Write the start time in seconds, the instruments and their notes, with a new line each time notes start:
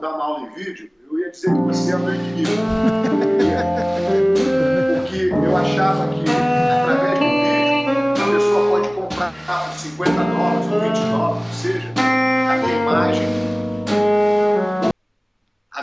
1.47 upright bass A#1, grand piano F3 G3 C4, brush sweep
1.51 grand piano D4
2.44 tenor saxophone A3, brush sweep, snare, hi-hat pedal
3.09 tenor saxophone G3, grand piano A3 D4
3.40 upright bass F2, tenor saxophone F3, brush sweep, snare
4.08 tenor saxophone G3
4.35 tenor saxophone C4, brush sweep, snare, hi-hat pedal
4.68 upright bass G2
5.00 upright bass F2
5.30 upright bass E2, grand piano F#3 G#3 B3, brush sweep
5.35 grand piano D3
6.26 tenor saxophone B3, brush sweep, snare, hi-hat pedal
6.90 tenor saxophone C#4
7.20 upright bass B1, grand piano B3 E4 C#5, tenor saxophone D4, brush sweep
7.86 tenor saxophone C#4
8.15 tenor saxophone G#3, brush sweep, snare, hi-hat pedal
9.10 upright bass D#2, brush sweep, snare
10.05 upright bass D2, grand piano F3 G3 D4 A4, tenor saxophone A#3, brush sweep, snare, hi-hat pedal
10.70 tenor saxophone A3
11.01 upright bass A#1, brush sweep, snare
11.96 tenor saxophone C4, brush sweep, snare, hi-hat pedal
12.61 upright bass G1, tenor saxophone A#3
12.90 upright bass G#1, grand piano F#3 A#3 B3 D#4, brush sweep
13.87 tenor saxophone G#3, brush sweep, snare, hi-hat pedal
14.55 tenor saxophone F#3
14.81 upright bass C#2, grand piano A3 B3 E4 F4, brush sweep, snare
14.88 tenor saxophone F3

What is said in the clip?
dar uma aula em vídeo, eu ia dizer que você é o meu inimigo. Ia... Muda, né? Porque eu achava que, através do vídeo, a pessoa pode comprar por 50 dólares ou 20 dólares, o que seja, a minha imagem a